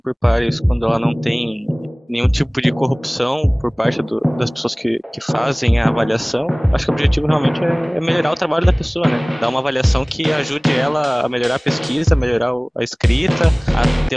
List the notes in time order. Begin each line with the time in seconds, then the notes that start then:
0.24 kick, open hi-hat
0.48 snare
0.64 kick, open hi-hat
0.88 snare
1.04 snare, open hi-hat
1.28 snare
1.44 open hi-hat
1.68 snare
1.84 open hi-hat
2.24 kick, open hi-hat
2.64 snare, open hi-hat
2.88 snare
3.04 open hi-hat
3.44 kick, open hi-hat
3.67 closed hi-hat
3.84 snare, open hi-hat
4.07 closed hi-hat
4.23 snare, open hi-hat
4.64 open hi-hat
5.04 open hi-hat
5.29 snare
5.44 open hi-hat
5.67 kick
5.84 snare, open hi-hat
6.08 closed hi-hat
6.24 open hi-hat
6.49 snare
6.64 kick, open hi-hat
6.89 snare
7.04 kick, open hi-hat
7.29 snare
7.44 snare, open hi-hat
7.69 snare
7.84 open hi-hat
8.09 snare
8.24 open hi-hat
8.64 kick, open hi-hat
9.04 snare, open hi-hat
9.29 snare
9.44 open hi-hat
9.84 kick, open hi-hat
10.08 closed hi-hat
10.24 snare, open hi-hat
10.48 closed hi-hat
10.64 snare, open hi-hat
11.04 open hi-hat
11.44 open hi-hat
11.68 snare
11.84 open hi-hat
12.07 kick
13.04 kick, open hi-hat
13.28 snare
13.44 kick, open hi-hat
13.68 D#1, snare
13.84 snare, open hi-hat